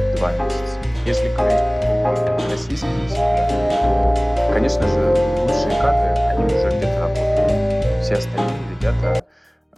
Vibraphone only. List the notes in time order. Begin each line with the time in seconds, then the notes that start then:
Already playing: C5
1.07 C5
1.39 D#5
1.49 F5
1.70 D#5
3.12 D#5
3.17 F5
3.50 D#5
3.71 F5
4.37 D5
4.84 C5
5.05 C5
5.47 C#5
5.51 D5
5.70 F5
6.33 A4
6.38 A#4
6.50 C5
6.83 D5
7.15 D#5
7.50 D5
7.84 C5
9.03 C5